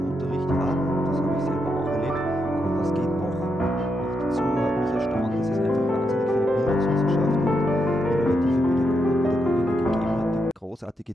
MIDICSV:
0, 0, Header, 1, 2, 480
1, 0, Start_track
1, 0, Tempo, 793651
1, 296, Time_signature, 4, 2, 24, 8
1, 1256, Tempo, 762389
1, 3656, Tempo, 790514
1, 6463, End_track
2, 0, Start_track
2, 0, Title_t, "Grand piano"
2, 0, Program_c, 0, 0
2, 0, Control_c, 0, 64, 127
2, 0, Note_on_c, 0, 30, 50
2, 0, Note_on_c, 0, 42, 59
2, 0, Note_on_c, 0, 49, 48
2, 0, Note_on_c, 0, 54, 41
2, 0, Note_on_c, 0, 61, 48
2, 0, Note_on_c, 0, 64, 42
2, 0, Note_on_c, 0, 66, 45
2, 0, Note_on_c, 0, 69, 48
2, 0, Note_on_c, 0, 73, 56
2, 62, Note_off_c, 0, 49, 0
2, 62, Note_on_c, 0, 49, 50
2, 133, Note_off_c, 0, 54, 0
2, 186, Note_on_c, 0, 54, 51
2, 251, Note_off_c, 0, 49, 0
2, 265, Note_off_c, 0, 30, 0
2, 268, Note_off_c, 0, 42, 0
2, 297, Note_on_c, 0, 30, 64
2, 300, Note_off_c, 0, 54, 0
2, 304, Note_on_c, 0, 42, 62
2, 306, Control_c, 0, 64, 0
2, 307, Note_off_c, 0, 61, 0
2, 307, Note_off_c, 0, 69, 0
2, 307, Note_off_c, 0, 73, 0
2, 308, Note_off_c, 0, 64, 0
2, 311, Note_off_c, 0, 66, 0
2, 389, Control_c, 0, 64, 127
2, 420, Note_on_c, 0, 52, 48
2, 539, Note_on_c, 0, 54, 54
2, 608, Note_off_c, 0, 52, 0
2, 656, Note_on_c, 0, 62, 49
2, 729, Note_off_c, 0, 54, 0
2, 771, Note_on_c, 0, 64, 56
2, 848, Note_off_c, 0, 62, 0
2, 893, Note_on_c, 0, 69, 52
2, 967, Note_off_c, 0, 64, 0
2, 1009, Note_on_c, 0, 66, 51
2, 1088, Note_off_c, 0, 69, 0
2, 1130, Note_on_c, 0, 74, 59
2, 1205, Note_off_c, 0, 66, 0
2, 1249, Note_on_c, 0, 66, 54
2, 1249, Note_on_c, 0, 78, 43
2, 1269, Note_on_c, 0, 86, 43
2, 1288, Note_on_c, 0, 88, 43
2, 1305, Note_on_c, 0, 93, 39
2, 1326, Note_off_c, 0, 74, 0
2, 1367, Note_on_c, 0, 64, 53
2, 1447, Note_off_c, 0, 66, 0
2, 1490, Note_on_c, 0, 62, 52
2, 1565, Note_off_c, 0, 64, 0
2, 1613, Note_on_c, 0, 54, 54
2, 1687, Note_off_c, 0, 62, 0
2, 1733, Note_on_c, 0, 52, 54
2, 1808, Note_off_c, 0, 54, 0
2, 1852, Note_on_c, 0, 54, 44
2, 1928, Note_off_c, 0, 52, 0
2, 1977, Note_on_c, 0, 52, 55
2, 2047, Note_off_c, 0, 54, 0
2, 2101, Note_on_c, 0, 54, 57
2, 2170, Note_off_c, 0, 52, 0
2, 2190, Note_off_c, 0, 78, 0
2, 2194, Note_off_c, 0, 30, 0
2, 2198, Note_off_c, 0, 42, 0
2, 2200, Note_off_c, 0, 86, 0
2, 2210, Note_off_c, 0, 88, 0
2, 2212, Note_on_c, 0, 35, 65
2, 2218, Note_off_c, 0, 93, 0
2, 2220, Note_off_c, 0, 54, 0
2, 2223, Note_on_c, 0, 47, 73
2, 2230, Control_c, 0, 64, 0
2, 2310, Control_c, 0, 64, 127
2, 2338, Note_on_c, 0, 59, 58
2, 2461, Note_on_c, 0, 54, 55
2, 2533, Note_off_c, 0, 59, 0
2, 2584, Note_on_c, 0, 62, 51
2, 2654, Note_off_c, 0, 54, 0
2, 2704, Note_on_c, 0, 69, 64
2, 2775, Note_off_c, 0, 62, 0
2, 2823, Note_on_c, 0, 73, 58
2, 2895, Note_off_c, 0, 69, 0
2, 2946, Note_on_c, 0, 66, 54
2, 3014, Note_off_c, 0, 73, 0
2, 3068, Note_on_c, 0, 74, 67
2, 3136, Note_off_c, 0, 66, 0
2, 3153, Note_off_c, 0, 35, 0
2, 3158, Note_off_c, 0, 47, 0
2, 3184, Note_off_c, 0, 74, 0
2, 3187, Note_on_c, 0, 45, 67
2, 3192, Control_c, 0, 64, 0
2, 3273, Control_c, 0, 64, 127
2, 3297, Note_on_c, 0, 52, 59
2, 3421, Note_on_c, 0, 55, 61
2, 3488, Note_off_c, 0, 52, 0
2, 3532, Note_on_c, 0, 60, 60
2, 3610, Note_off_c, 0, 55, 0
2, 3657, Note_on_c, 0, 69, 58
2, 3726, Note_off_c, 0, 60, 0
2, 3777, Note_on_c, 0, 71, 59
2, 3846, Note_off_c, 0, 69, 0
2, 3896, Note_on_c, 0, 67, 61
2, 3967, Note_off_c, 0, 71, 0
2, 4011, Note_on_c, 0, 72, 67
2, 4087, Note_off_c, 0, 67, 0
2, 4113, Note_off_c, 0, 45, 0
2, 4128, Note_on_c, 0, 31, 65
2, 4133, Note_off_c, 0, 72, 0
2, 4135, Note_on_c, 0, 43, 74
2, 4146, Control_c, 0, 64, 0
2, 4245, Control_c, 0, 64, 127
2, 4257, Note_on_c, 0, 50, 55
2, 4376, Note_on_c, 0, 53, 60
2, 4451, Note_off_c, 0, 50, 0
2, 4497, Note_on_c, 0, 58, 58
2, 4571, Note_off_c, 0, 53, 0
2, 4615, Note_on_c, 0, 69, 66
2, 4691, Note_off_c, 0, 58, 0
2, 4740, Note_on_c, 0, 74, 62
2, 4809, Note_off_c, 0, 69, 0
2, 4857, Note_on_c, 0, 65, 61
2, 4929, Note_off_c, 0, 74, 0
2, 4968, Note_on_c, 0, 70, 64
2, 5047, Note_off_c, 0, 65, 0
2, 5067, Note_off_c, 0, 31, 0
2, 5070, Note_off_c, 0, 43, 0
2, 5090, Note_off_c, 0, 70, 0
2, 5094, Note_on_c, 0, 41, 72
2, 5102, Control_c, 0, 64, 0
2, 5206, Control_c, 0, 64, 127
2, 5206, Note_on_c, 0, 48, 57
2, 5327, Note_on_c, 0, 53, 64
2, 5402, Note_off_c, 0, 48, 0
2, 5452, Note_on_c, 0, 56, 60
2, 5525, Note_off_c, 0, 53, 0
2, 5572, Note_on_c, 0, 67, 64
2, 5650, Note_off_c, 0, 56, 0
2, 5696, Note_on_c, 0, 75, 54
2, 5771, Note_off_c, 0, 67, 0
2, 5824, Note_on_c, 0, 65, 65
2, 5893, Note_off_c, 0, 75, 0
2, 5953, Note_on_c, 0, 68, 65
2, 6017, Note_off_c, 0, 65, 0
2, 6039, Note_off_c, 0, 41, 0
2, 6063, Note_on_c, 0, 33, 64
2, 6068, Note_off_c, 0, 68, 0
2, 6069, Note_on_c, 0, 45, 68
2, 6072, Control_c, 0, 64, 0
2, 6169, Control_c, 0, 64, 127
2, 6184, Note_on_c, 0, 57, 52
2, 6300, Note_on_c, 0, 52, 54
2, 6371, Note_off_c, 0, 57, 0
2, 6422, Note_on_c, 0, 59, 51
2, 6463, Note_off_c, 0, 33, 0
2, 6463, Note_off_c, 0, 45, 0
2, 6463, Note_off_c, 0, 52, 0
2, 6463, Note_off_c, 0, 59, 0
2, 6463, End_track
0, 0, End_of_file